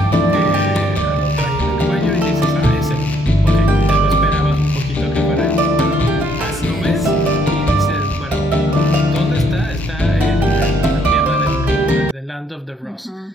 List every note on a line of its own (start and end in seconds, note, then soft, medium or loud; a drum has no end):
0.00 0.90 G2 medium
0.00 0.12 F3 medium
0.00 0.12 A3 medium
0.00 0.12 D4 medium
0.00 0.11 E4 medium
0.00 0.11 D5 medium
0.00 0.10 G5 loud
0.12 0.33 F3 medium
0.12 0.33 A3 medium
0.12 0.33 D4 medium
0.12 0.33 E4 medium
0.12 0.33 D5 medium
0.12 1.56 D5 medium
0.12 high conga medium
0.12 short guiro medium
0.32 1.16 D3 medium
0.32 1.17 G3 medium
0.32 1.17 A#3 medium
0.32 0.53 D4 medium
0.32 1.17 D4 medium
0.32 1.18 G4 medium
0.32 high conga soft
0.32 long guiro medium
0.54 0.95 G4 medium
0.54 high conga soft
0.75 high conga loud
0.75 short guiro medium
0.95 1.35 D2 medium
0.95 1.37 D5 medium
0.95 high conga soft
0.95 short guiro medium
1.16 muted nylon-string guitar stroke medium
1.16 high conga soft
1.16 long guiro medium
1.38 1.58 C2 medium
1.38 1.79 A#4 medium
1.38 high conga soft
1.58 2.58 D2 medium
1.58 1.80 G3 soft
1.58 1.80 A#3 medium
1.58 1.80 D4 medium
1.58 1.79 G4 medium
1.58 high conga soft
1.58 short guiro medium
1.79 2.01 G3 medium
1.79 2.01 A#3 medium
1.79 2.01 D4 medium
1.79 2.00 G4 medium
1.79 2.01 F5 medium
1.79 high conga loud
1.79 short guiro medium
2.01 2.84 D3 medium
2.01 2.84 F3 medium
2.01 2.85 A3 medium
2.01 2.85 D4 medium
2.01 2.85 E4 medium
2.01 high conga soft
2.01 long guiro medium
2.21 2.42 A4 medium
2.21 high conga soft
2.42 2.63 D5 loud
2.42 high conga medium
2.42 short guiro medium
2.63 3.22 D2 medium
2.63 3.03 A4 medium
2.63 high conga soft
2.63 low conga medium
2.63 short guiro medium
2.84 muted nylon-string guitar stroke medium
2.84 high conga soft
2.84 long guiro medium
3.07 high conga soft
3.26 4.25 G1 loud
3.26 3.47 F3 soft
3.26 3.48 A3 medium
3.26 3.47 D4 medium
3.26 3.46 E4 medium
3.26 high conga medium
3.26 short guiro medium
3.47 3.68 F3 medium
3.47 3.68 A3 medium
3.47 3.69 D4 medium
3.47 3.68 E4 medium
3.47 3.67 D5 loud
3.47 high conga medium
3.47 short guiro medium
3.68 4.52 D3 medium
3.68 4.52 G3 medium
3.68 4.52 A#3 medium
3.68 4.53 D4 medium
3.68 4.53 G4 medium
3.68 3.89 G5 loud
3.68 high conga soft
3.68 long guiro medium
3.89 4.29 D5 loud
3.89 high conga soft
4.11 high conga loud
4.11 short guiro medium
4.31 4.71 D2 medium
4.31 high conga soft
4.31 short guiro medium
4.52 muted nylon-string guitar stroke medium
4.52 high conga soft
4.52 long guiro medium
4.73 4.93 C2 medium
4.73 high conga soft
4.94 5.94 D2 medium
4.94 5.16 G3 soft
4.94 5.16 A#3 medium
4.94 5.15 D4 medium
4.94 5.14 G4 medium
4.94 high conga soft
4.94 short guiro medium
5.15 5.36 G3 medium
5.15 5.37 A#3 medium
5.15 5.37 D4 medium
5.15 5.36 G4 medium
5.15 high conga medium
5.15 short guiro medium
5.36 6.20 D3 medium
5.36 6.20 F3 medium
5.36 6.20 A3 medium
5.36 6.21 D4 medium
5.36 6.21 E4 medium
5.36 high conga soft
5.36 long guiro medium
5.58 5.78 D5 loud
5.58 high conga soft
5.79 5.93 A4 medium
5.79 high conga loud
5.79 short guiro medium
5.93 6.06 F4 medium
5.99 6.59 A1 medium
5.99 high conga soft
5.99 low conga medium
5.99 short guiro medium
6.07 6.21 G4 medium
6.20 6.42 F4 medium
6.20 muted nylon-string guitar stroke medium
6.20 high conga soft
6.20 long guiro medium
6.41 6.54 A4 loud
6.41 high conga soft
6.62 7.62 G1 medium
6.62 6.84 F3 medium
6.62 6.84 A3 medium
6.62 6.84 D4 medium
6.62 6.83 E4 medium
6.62 high conga medium
6.62 short guiro medium
6.83 7.05 F3 medium
6.83 7.05 A3 medium
6.83 7.05 D4 medium
6.83 7.04 E4 medium
6.83 high conga loud
6.83 short guiro medium
7.04 7.89 D3 medium
7.04 7.89 G3 medium
7.04 7.89 A#3 medium
7.04 7.91 D4 medium
7.04 7.90 G4 medium
7.04 7.26 E5 medium
7.04 high conga soft
7.04 long guiro medium
7.26 7.47 D5 loud
7.26 high conga soft
7.46 7.67 A#4 medium
7.46 high conga loud
7.46 short guiro medium
7.66 8.07 G2 loud
7.66 7.88 D5 medium
7.66 high conga soft
7.66 short guiro medium
7.88 muted nylon-string guitar stroke medium
7.88 high conga soft
7.88 long guiro medium
8.10 8.30 E2 medium
8.10 high conga soft
8.31 9.30 D2 medium
8.31 8.52 G3 medium
8.31 8.52 A#3 medium
8.31 8.52 D4 medium
8.31 8.52 G4 medium
8.31 8.51 F5 loud
8.31 high conga soft
8.31 short guiro medium
8.52 8.74 G3 medium
8.52 8.74 A#3 medium
8.52 8.73 D4 medium
8.52 8.73 G4 medium
8.52 8.72 E5 medium
8.52 high conga medium
8.52 short guiro medium
8.73 9.57 D3 medium
8.73 9.57 F3 medium
8.73 9.58 A3 medium
8.73 9.58 D4 medium
8.73 8.93 D5 medium
8.73 high conga soft
8.73 long guiro medium
8.77 9.58 E4 medium
8.94 9.07 F5 loud
8.94 high conga soft
9.14 high conga loud
9.14 short guiro medium
9.35 9.95 A1 medium
9.35 high conga soft
9.35 low conga medium
9.35 short guiro medium
9.57 muted nylon-string guitar stroke medium
9.57 high conga soft
9.57 low conga medium
9.57 long guiro medium
9.79 high conga soft
9.99 10.99 G1 medium
9.99 10.20 F3 medium
9.99 10.20 A3 medium
9.99 10.20 D4 medium
9.99 10.19 E4 medium
9.99 high conga medium
9.99 short guiro medium
10.20 10.41 F3 medium
10.20 10.41 A3 medium
10.20 10.41 D4 medium
10.20 10.41 E4 medium
10.20 10.41 F#5 loud
10.20 high conga medium
10.20 short guiro medium
10.41 11.25 D3 medium
10.41 11.25 G3 medium
10.41 11.25 A#3 medium
10.41 11.26 D4 medium
10.41 11.26 G4 medium
10.41 10.62 G5 medium
10.41 high conga soft
10.41 long guiro medium
10.62 10.83 F5 loud
10.62 high conga soft
10.83 11.04 E5 medium
10.83 high conga loud
10.83 short guiro medium
11.04 11.44 D2 loud
11.04 11.25 D5 loud
11.04 high conga soft
11.04 short guiro medium
11.26 11.46 C5 medium
11.26 muted nylon-string guitar stroke medium
11.26 high conga soft
11.26 long guiro medium
11.46 11.66 C2 medium
11.46 11.67 E4 medium
11.46 high conga soft
11.67 12.11 D2 medium
11.67 11.88 G3 medium
11.67 11.88 A#3 medium
11.67 11.88 D4 medium
11.67 11.88 G4 medium
11.67 11.87 G4 medium
11.67 high conga soft
11.67 short guiro medium
11.88 12.10 G3 medium
11.88 12.10 A#3 medium
11.88 12.09 D4 medium
11.88 12.09 G4 medium
11.88 12.09 A#4 loud
11.88 high conga loud
11.88 short guiro medium